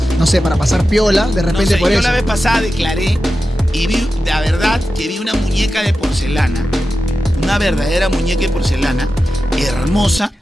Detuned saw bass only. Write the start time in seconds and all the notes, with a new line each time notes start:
Already playing: B1
0.80 E1
2.20 E1
3.59 E1
5.34 F#1
6.03 F#1
6.38 E1
7.78 E1
9.17 E1